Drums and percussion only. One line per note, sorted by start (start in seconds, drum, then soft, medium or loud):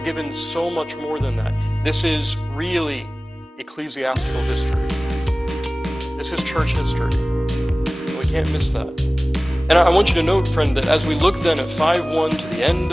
4.16 kick loud
4.16 closed hi-hat medium
4.16 crash medium
4.53 closed hi-hat medium
4.73 kick medium
4.90 snare loud
4.90 closed hi-hat medium
5.10 snare medium
5.27 kick medium
5.27 closed hi-hat medium
5.48 snare soft
5.64 closed hi-hat medium
5.85 snare medium
6.01 closed hi-hat medium
6.37 snare loud
6.37 closed hi-hat medium
6.59 snare medium
6.75 kick medium
6.75 closed hi-hat medium
7.12 kick loud
7.12 closed hi-hat medium
7.49 snare soft
7.49 closed hi-hat medium
7.69 kick medium
7.86 snare loud
7.86 closed hi-hat medium
8.07 snare medium
8.23 kick medium
8.23 closed hi-hat medium
8.45 snare soft
8.60 kick loud
8.60 closed hi-hat medium
8.98 closed hi-hat medium
9.18 closed hi-hat soft
9.34 snare loud
9.34 closed hi-hat medium
9.71 closed hi-hat medium
10.08 kick loud
10.08 closed hi-hat medium
10.45 closed hi-hat medium
10.65 kick loud
10.82 snare loud
10.82 closed hi-hat medium
11.04 snare soft
11.20 kick medium
11.20 closed hi-hat medium
11.41 snare soft
11.57 closed hi-hat medium
11.78 snare medium
11.94 closed hi-hat medium
12.31 snare loud
12.31 closed hi-hat medium
12.52 snare medium
12.68 kick medium
12.68 closed hi-hat medium